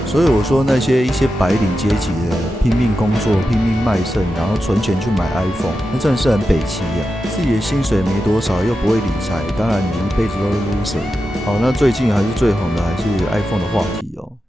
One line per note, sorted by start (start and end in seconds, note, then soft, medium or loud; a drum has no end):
0.00 0.25 F1 medium
0.00 0.26 F2 medium
0.00 0.27 C3 loud
0.00 0.27 F3 loud
0.00 0.18 F4 medium
0.00 0.19 C5 medium
0.00 0.19 F5 loud
0.25 0.46 D1 medium
0.25 0.47 D2 loud
0.25 0.47 A2 loud
0.25 0.47 D3 loud
0.25 0.59 A4 loud
0.25 0.59 D5 loud
0.25 0.59 F#5 loud
0.25 kick loud
0.25 open hi-hat medium
0.25 cowbell medium
0.48 0.67 D1 medium
0.48 0.64 D2 medium
0.48 0.65 A2 medium
0.67 0.87 D1 medium
0.67 0.84 D2 medium
0.67 0.85 A2 medium
0.67 1.01 A4 loud
0.67 1.01 D5 medium
0.67 1.01 F#5 loud
0.67 snare loud
0.67 open hi-hat medium
0.67 cowbell medium
1.08 1.47 G1 medium
1.08 1.50 G2 medium
1.08 1.50 D3 loud
1.08 1.50 G3 loud
1.08 1.42 G4 medium
1.08 1.42 D5 medium
1.08 1.42 G5 medium
1.08 kick loud
1.08 open hi-hat medium
1.08 cowbell medium
1.49 1.88 F1 medium
1.49 1.89 F2 medium
1.49 1.90 C3 loud
1.49 1.89 F3 loud
1.49 1.83 F4 medium
1.49 1.83 C5 medium
1.49 1.83 F5 medium
1.49 snare loud
1.49 open hi-hat medium
1.49 cowbell medium
1.90 2.09 D1 loud
1.90 2.09 D2 loud
1.90 2.09 A2 loud
1.90 2.10 D3 loud
1.90 2.23 A4 loud
1.90 2.23 D5 loud
1.90 2.23 F#5 loud
1.90 kick loud
1.90 open hi-hat medium
1.90 cowbell medium
2.10 2.30 D1 medium
2.10 2.27 D2 medium
2.10 2.27 A2 medium
2.30 2.50 D1 medium
2.30 2.47 D2 medium
2.30 2.48 A2 medium
2.30 2.64 A4 medium
2.30 2.65 D5 medium
2.30 2.65 E5 loud
2.30 snare loud
2.30 open hi-hat medium
2.30 cowbell medium
2.71 3.10 G1 medium
2.71 3.10 G2 medium
2.71 3.11 D3 medium
2.71 3.11 G3 loud
2.71 3.05 G4 medium
2.71 3.05 D5 medium
2.71 3.05 G5 medium
2.71 kick medium
2.71 open hi-hat soft
2.71 cowbell medium
3.11 3.32 G#1 medium
3.11 3.32 G#2 medium
3.11 3.32 D#3 loud
3.11 3.32 G#3 medium
3.11 3.46 A4 medium
3.11 3.45 D5 medium
3.11 3.46 F#5 medium
3.11 snare medium
3.11 cowbell medium
3.15 3.24 B4 medium
3.15 3.23 C#5 medium
3.15 3.35 E5 medium
3.32 3.52 D1 medium
3.32 3.51 D2 medium
3.32 3.52 A2 medium
3.32 3.53 D3 loud
3.32 3.51 D5 loud
3.32 mid tom medium
3.43 floor tom medium
3.52 3.71 D1 medium
3.52 4.15 D2 medium
3.52 3.92 A2 medium
3.52 3.75 D3 medium
3.52 3.73 A3 medium
3.52 3.71 F#4 medium
3.52 3.87 A4 medium
3.52 3.87 D5 medium
3.52 4.11 F#5 loud
3.52 3.87 F#5 medium
3.52 kick medium
3.52 crash medium
3.72 3.92 D1 medium
3.72 3.93 D3 soft
3.72 3.94 A3 medium
3.72 3.95 F#4 medium
3.72 open hi-hat soft
3.93 4.13 D1 medium
3.93 4.14 A2 medium
3.93 4.13 D3 medium
3.93 4.13 A3 medium
3.93 4.12 F#4 medium
3.93 4.28 A4 medium
3.93 snare loud
3.93 open hi-hat medium
3.97 4.29 D5 medium
3.97 4.29 F#5 medium
4.13 4.32 D1 medium
4.13 4.55 D2 medium
4.13 4.34 A2 medium
4.13 4.35 D3 medium
4.13 4.36 A3 medium
4.13 4.36 F#4 medium
4.13 kick medium
4.13 open hi-hat soft
4.35 4.54 D1 medium
4.35 4.55 A2 medium
4.35 4.54 D3 medium
4.35 4.55 A3 medium
4.35 4.53 F#4 medium
4.35 4.43 G4 medium
4.35 4.52 A4 medium
4.35 4.43 B4 medium
4.35 4.60 D5 medium
4.35 4.53 D5 medium
4.35 4.53 F#5 medium
4.35 open hi-hat medium
4.54 4.74 D1 medium
4.54 4.98 D2 medium
4.54 4.73 A2 medium
4.54 4.74 D3 medium
4.54 4.76 A3 medium
4.54 4.76 F#4 medium
4.54 4.74 A4 medium
4.54 4.74 D5 medium
4.54 kick medium
4.54 open hi-hat soft
4.58 4.79 C#5 medium
4.58 4.74 F#5 medium
4.75 4.95 D1 medium
4.75 5.15 A2 medium
4.75 4.95 D3 medium
4.75 4.95 A3 medium
4.75 4.93 F#4 medium
4.75 5.10 A4 medium
4.75 5.01 B4 medium
4.75 5.10 D5 medium
4.75 snare loud
4.75 open hi-hat medium
4.79 5.11 F#5 medium
4.94 5.16 D3 medium
4.94 5.18 A3 medium
4.94 5.17 F#4 medium
4.94 open hi-hat soft
4.99 5.16 F#1 medium
4.99 5.19 A4 medium
5.16 5.35 D1 medium
5.16 5.58 D2 medium
5.16 5.55 A2 medium
5.16 5.38 D3 medium
5.16 5.38 A3 medium
5.16 5.35 F#4 medium
5.16 5.51 A4 medium
5.16 5.39 A4 medium
5.16 5.51 D5 medium
5.16 5.51 A5 medium
5.16 kick medium
5.16 open hi-hat medium
5.37 5.56 D1 medium
5.37 5.57 D3 medium
5.37 5.58 A3 medium
5.37 5.59 F#4 medium
5.37 5.61 C#5 medium
5.37 open hi-hat soft
5.57 5.77 D1 medium
5.57 5.80 A2 medium
5.57 5.79 D3 medium
5.57 5.79 A3 medium
5.57 5.78 F#4 medium
5.57 5.91 A4 medium
5.57 5.92 D5 medium
5.57 6.42 D5 medium
5.57 5.92 A5 medium
5.57 snare loud
5.57 open hi-hat medium
5.79 5.97 A1 medium
5.79 6.21 D2 medium
5.79 5.98 A2 medium
5.79 5.99 D3 medium
5.79 6.00 A3 medium
5.79 6.00 F#4 medium
5.79 kick medium
5.79 open hi-hat soft
5.99 6.19 D1 medium
5.99 6.21 A2 medium
5.99 6.19 D3 medium
5.99 6.19 A3 medium
5.99 6.18 F#4 medium
5.99 6.17 A4 medium
5.99 6.17 D5 medium
5.99 6.17 A5 medium
5.99 open hi-hat soft
6.19 6.38 D1 medium
6.19 6.62 D2 medium
6.19 6.39 A2 medium
6.19 6.40 D3 medium
6.19 6.41 A3 medium
6.19 6.42 F#4 medium
6.19 6.37 A4 medium
6.19 6.37 D5 medium
6.19 6.37 F#5 medium
6.19 kick medium
6.19 open hi-hat soft
6.40 6.60 G#1 medium
6.40 6.60 A2 medium
6.40 6.61 D3 medium
6.40 6.61 A3 medium
6.40 6.60 F#4 medium
6.40 6.61 A4 medium
6.40 6.62 D5 medium
6.40 6.62 E5 medium
6.40 6.62 F#5 medium
6.40 snare loud
6.40 open hi-hat medium
6.61 6.79 A1 medium
6.61 6.80 A2 medium
6.61 6.81 E3 medium
6.61 6.81 A3 medium
6.61 6.81 C#4 medium
6.61 6.82 E4 medium
6.61 6.83 A4 medium
6.61 7.12 A4 medium
6.61 7.11 C#5 medium
6.61 6.80 D5 medium
6.61 7.12 E5 medium
6.61 kick loud
6.61 open hi-hat soft
6.80 7.01 A1 medium
6.80 7.23 A2 medium
6.80 7.24 E3 medium
6.80 7.02 A3 medium
6.80 7.02 C#4 medium
6.80 7.01 E4 medium
6.80 7.00 A4 loud
6.80 6.88 B4 medium
6.80 6.89 C#5 medium
6.80 7.39 E5 loud
6.80 open hi-hat medium
7.01 7.20 A1 medium
7.01 7.20 A3 soft
7.01 7.22 C#4 medium
7.01 7.22 E4 medium
7.01 7.22 A4 medium
7.01 open hi-hat soft
7.21 7.42 A1 medium
7.21 7.42 A3 medium
7.21 7.42 C#4 medium
7.21 7.42 E4 medium
7.21 7.41 A4 medium
7.21 7.57 A4 medium
7.21 snare loud
7.21 open hi-hat medium
7.26 7.58 C#5 medium
7.26 7.58 E5 medium
7.43 7.61 A1 medium
7.43 7.86 A2 medium
7.43 7.86 E3 medium
7.43 7.62 A3 medium
7.43 7.64 C#4 medium
7.43 7.65 E4 medium
7.43 7.64 A4 medium
7.43 kick medium
7.43 open hi-hat soft
7.63 7.82 A1 medium
7.63 7.86 A3 medium
7.63 7.86 C#4 medium
7.63 7.85 E4 medium
7.63 7.72 G4 medium
7.63 7.81 A4 medium
7.63 7.85 A4 medium
7.63 7.71 B4 medium
7.63 7.81 C#5 medium
7.63 7.86 D5 medium
7.63 7.81 E5 medium
7.63 open hi-hat medium
7.84 8.02 A1 medium
7.84 8.28 E3 medium
7.84 8.06 A3 medium
7.84 8.07 C#4 medium
7.84 8.07 E4 medium
7.84 8.08 A4 medium
7.84 8.02 A4 medium
7.84 8.06 C#5 medium
7.84 8.03 C#5 medium
7.84 8.03 E5 medium
7.84 kick medium
7.84 open hi-hat soft
7.89 8.28 A2 medium
8.05 8.23 A1 medium
8.05 8.29 A3 medium
8.05 8.28 C#4 medium
8.05 8.27 E4 medium
8.05 8.38 A4 medium
8.05 8.26 A4 medium
8.05 8.27 B4 medium
8.05 8.39 C#5 soft
8.05 8.39 G5 medium
8.05 snare loud
8.05 open hi-hat medium
8.25 8.43 C#2 medium
8.25 8.47 C#4 medium
8.25 8.47 E4 medium
8.25 8.46 A4 medium
8.25 open hi-hat soft
8.31 8.48 A3 medium
8.45 8.65 B1 medium
8.45 8.88 B2 medium
8.45 9.11 F#3 medium
8.45 8.56 E4 medium
8.45 8.79 F#4 medium
8.45 8.54 F#4 medium
8.45 8.71 A4 medium
8.45 8.79 B4 medium
8.45 8.80 D5 medium
8.45 kick medium
8.45 open hi-hat medium
8.49 8.70 B3 loud
8.49 8.70 D4 medium
8.49 8.69 F#4 medium
8.49 8.67 B4 medium
8.66 8.84 B1 medium
8.66 8.91 F#4 medium
8.66 8.90 B4 medium
8.66 8.89 C#5 medium
8.66 open hi-hat soft
8.70 8.87 B3 medium
8.70 8.89 D4 medium
8.86 9.04 B1 medium
8.86 9.10 B3 medium
8.86 9.10 D4 medium
8.86 9.21 F#4 medium
8.86 9.21 B4 medium
8.86 9.72 D5 medium
8.86 9.21 D5 medium
8.86 snare medium
8.86 open hi-hat medium
8.91 9.10 F#4 medium
8.91 9.08 B4 medium
9.08 9.26 F#2 medium
9.08 9.49 B2 medium
9.08 9.50 F#3 medium
9.08 9.27 B3 medium
9.08 9.29 D4 medium
9.08 9.29 F#4 medium
9.08 9.30 B4 medium
9.08 kick medium
9.08 open hi-hat soft
9.27 9.45 B1 medium
9.27 9.48 B3 medium
9.27 9.49 D4 medium
9.27 9.46 F#4 medium
9.27 9.48 F#4 medium
9.27 9.45 B4 medium
9.27 9.46 C#5 medium
9.27 open hi-hat medium
9.31 9.47 B4 medium
9.48 9.67 B1 medium
9.48 9.91 B2 medium
9.48 10.10 F#3 medium
9.48 9.67 B3 medium
9.48 9.69 D4 medium
9.48 9.70 F#4 medium
9.48 9.66 F#4 medium
9.48 9.69 B4 medium
9.48 9.66 B4 medium
9.48 9.66 E5 medium
9.48 kick medium
9.48 open hi-hat soft
9.68 9.86 B1 medium
9.68 9.89 B3 medium
9.68 9.90 D4 medium
9.68 10.02 F#4 medium
9.68 9.90 F#4 medium
9.68 10.02 B4 medium
9.68 9.87 B4 medium
9.68 10.03 D5 medium
9.68 9.91 F#5 medium
9.68 snare loud
9.68 open hi-hat medium
9.88 10.07 C#2 medium
9.88 10.10 B3 medium
9.88 10.11 D4 medium
9.88 10.12 F#4 medium
9.88 10.09 B4 medium
9.88 10.69 D5 medium
9.88 snare soft
10.01 floor tom medium
10.09 10.28 D1 medium
10.09 10.74 D2 medium
10.09 10.49 A2 medium
10.09 10.32 D3 medium
10.09 10.31 A3 medium
10.09 10.44 F#4 medium
10.09 10.30 F#4 medium
10.09 10.44 A4 medium
10.09 10.45 D5 medium
10.09 kick loud
10.09 open hi-hat medium
10.31 10.49 D1 medium
10.31 10.51 D3 soft
10.31 10.52 A3 medium
10.31 10.52 F#4 medium
10.31 open hi-hat soft
10.50 10.69 D1 medium
10.50 10.73 A2 medium
10.50 10.72 D3 medium
10.50 10.73 A3 medium
10.50 10.85 F#4 medium
10.50 10.71 F#4 medium
10.50 10.86 A4 medium
10.50 10.86 C#5 loud
10.50 snare loud
10.50 open hi-hat medium
10.72 10.90 D1 medium
10.72 11.15 D2 medium
10.72 10.92 A2 medium
10.72 10.93 D3 medium
10.72 10.94 A3 medium
10.72 10.94 F#4 medium
10.72 kick medium
10.72 open hi-hat soft
10.92 11.10 D1 medium
10.92 11.14 A2 medium
10.92 11.14 D3 medium
10.92 11.14 A3 medium
10.92 11.10 F#4 medium
10.92 11.12 F#4 medium
10.92 11.10 A4 medium
10.92 11.10 D5 medium
10.92 open hi-hat medium
10.97 11.73 F#5 medium
11.13 11.31 D1 medium
11.13 11.56 D2 medium
11.13 11.32 A2 medium
11.13 11.33 D3 medium
11.13 11.34 A3 medium
11.13 11.34 F#4 medium
11.13 11.30 F#4 medium
11.13 11.30 A4 medium
11.13 11.31 D5 medium
11.13 kick medium
11.13 open hi-hat soft
11.33 11.51 D1 medium
11.33 11.73 A2 medium
11.33 11.55 D3 medium
11.33 11.54 A3 medium
11.33 11.68 F#4 medium
11.33 11.52 F#4 medium
11.33 11.67 A4 medium
11.33 11.68 E5 medium
11.33 snare loud
11.33 open hi-hat medium
11.53 11.71 F#1 medium
11.53 11.74 D3 medium
11.53 11.75 A3 medium
11.53 11.75 F#4 medium
11.53 open hi-hat soft
11.73 11.92 D1 medium
11.73 12.15 D2 medium
11.73 12.15 A2 medium
11.73 11.95 D3 medium
11.73 11.95 A3 medium
11.73 11.92 F#4 medium
11.73 kick loud
11.73 open hi-hat medium
11.77 12.09 F#4 medium
11.77 12.09 A4 medium
11.77 12.09 D5 medium
11.77 11.98 F#5 loud
11.93 12.12 D1 medium
11.93 12.15 D3 soft
11.93 12.17 A3 medium
11.93 12.17 F#4 medium
11.93 12.17 E5 medium
11.93 open hi-hat soft
12.15 12.33 D1 medium
12.15 12.37 A2 medium
12.15 12.37 D3 medium
12.15 12.37 A3 medium
12.15 12.50 F#4 medium
12.15 12.35 F#4 medium
12.15 12.50 A4 medium
12.15 12.50 D5 medium
12.15 12.96 D5 medium
12.15 snare medium
12.15 open hi-hat medium
12.36 12.54 A1 medium
12.36 12.79 D2 medium
12.36 12.56 A2 medium
12.36 12.56 D3 medium
12.36 12.57 A3 medium
12.36 12.58 F#4 medium
12.36 kick medium
12.36 open hi-hat soft
12.57 12.75 D1 medium
12.57 12.78 A2 medium
12.57 12.77 D3 medium
12.57 12.76 A3 medium
12.57 12.74 F#4 medium
12.57 12.76 F#4 medium
12.57 12.74 A4 medium
12.57 12.74 D5 medium
12.57 open hi-hat medium
12.77 12.95 D1 medium
12.77 13.19 D2 medium
12.77 12.97 A2 medium
12.77 12.99 D3 medium
12.77 12.99 A3 medium
12.77 13.00 F#4 medium
12.77 12.95 F#4 medium
12.77 12.95 A4 medium
12.77 12.95 D5 medium
12.77 kick medium
12.77 open hi-hat soft
12.98 13.16 G1 medium
12.98 13.18 A2 medium
12.98 13.19 D3 medium
12.98 13.19 A3 medium
12.98 13.20 F#4 medium
12.98 13.19 F#4 medium
12.98 13.17 A4 medium
12.98 13.20 D5 medium
12.98 13.19 E5 medium
12.98 snare loud
12.98 open hi-hat medium
13.17 13.37 A1 medium
13.17 14.01 A2 medium
13.17 13.39 A3 medium
13.17 13.40 C#4 medium
13.17 13.68 E4 medium
13.17 13.40 E4 medium
13.17 13.68 A4 medium
13.17 13.40 A4 medium
13.17 13.68 C#5 medium
13.17 14.01 C#5 medium
13.17 kick loud
13.17 open hi-hat soft
13.22 13.38 A2 medium
13.22 13.39 E3 medium
13.39 13.58 A1 medium
13.39 13.81 A2 medium
13.39 13.81 E3 medium
13.39 13.62 A3 medium
13.39 13.61 C#4 medium
13.39 13.61 E4 medium
13.39 13.59 A4 loud
13.39 open hi-hat medium
13.60 13.79 A1 medium
13.60 13.80 A3 medium
13.60 13.80 C#4 medium
13.60 13.81 E4 medium
13.60 13.82 A4 medium
13.60 open hi-hat soft
13.79 14.00 A1 medium
13.79 14.00 A3 medium
13.79 14.00 C#4 medium
13.79 14.01 E4 medium
13.79 13.99 E4 medium
13.79 14.01 A4 medium
13.79 13.99 A4 medium
13.79 14.01 C#5 medium
13.79 snare loud
13.79 open hi-hat medium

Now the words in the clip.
所以我说那些一些白领阶级的拼命工作、拼命卖肾，然后存钱去买 iPhone，那真的是很北七呀。自己的薪水没多少，又不会理财，当然你一辈子都是 loser。好，那最近还是最红的还是 iPhone 的话题哦。